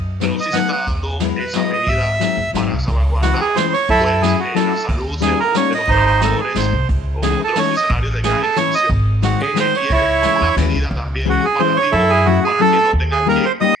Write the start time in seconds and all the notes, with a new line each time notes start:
Already playing: F#2
0.20 F#3 A3 B3 D#4, snare, ride
0.40 D#5
0.53 F#3 A3 B3 D#4 F#5, snare, ride
0.72 F#5
0.87 E2, kick, ride
1.20 F#3 G#3 B3 E4, snare, ride
1.39 B4
1.53 F#3 G#3 B3 E4 D#5, snare, ride
1.73 D#5
1.86 G#1 E5, kick, ride
2.19 F#3 G#3 C4 D#4, snare, ride
2.37 F#1
2.53 G#1 F#3 G#3 C4 D#4, snare, ride
2.71 C2
2.88 C#2, kick, ride
3.22 E3 G#3 C#4 E4 F#4, snare, ride
3.41 G#4
3.56 E3 G#3 C#4 E4 C5, snare, ride
3.73 C#5, ride
3.89 F#2 E4 A4, kick, ride
4.05 A4
4.22 F#3 A3 C#4 E4 G#4, snare, ride
4.40 F#4
4.54 F#3 A3 C#4 E4 A4, snare, ride
4.89 D#2, kick, ride
5.20 G3 A#3 C#4 D#4 G#4, snare, ride
5.40 A#4
5.54 G3 A#3 C#4 D#4 C#5, snare, ride
5.72 D#5, ride
5.87 G#1 D#4 C5, kick, ride
6.07 C5
6.21 D#3 G#3 C4 D#4 A4, snare, ride
6.41 G#4
6.54 G#1 D#3 G#3 C4 D#4 C5, snare, ride
6.73 C2
6.89 C#2, kick, ride
7.22 E3 G#3 C#4 D#4 G#4, snare, ride
7.44 A4
7.56 E3 G#3 C#4 D#4 C#5, snare, ride
7.73 D#5, ride
7.89 A1, kick, ride
8.24 E3 A3 C#4 E4 G#4, snare, ride
8.42 A4
8.56 E3 A3 C#4 E4 C#5, snare, ride
8.75 D#5
8.89 G#1, kick, ride
9.22 D#3 G#3 C4 D#4 F#4, snare, ride
9.42 G#4
9.54 D#3 G#3 C4 D#4, snare, ride
9.60 C5
9.74 C#5, ride
9.90 C#2 E4, kick, ride
9.94 C#5
10.23 E3 G#3 C#4 E4, snare, ride
10.41 E2
10.56 D#2 E3 G#3 C#4 E4, snare, ride
10.74 C#2
10.91 C#2
11.25 E3 G#3 C#4 E4 G#4
11.29 F#4
11.45 G#4
11.59 E3 G#3 C#4 E4 G#4 C5
11.77 C#5
11.92 F#2 E4 A4
12.10 G#4
12.26 F#3 A3 C#4 E4 F#4
12.44 G#4
12.59 F#3 A3 C#4 E4 F#4 A4
12.93 D#2
13.12 G#4
13.26 G3 A#3 C#4 D#4 G4 A#4
13.45 C5
13.60 G3 A#3 C#4 D#4 G4 D#5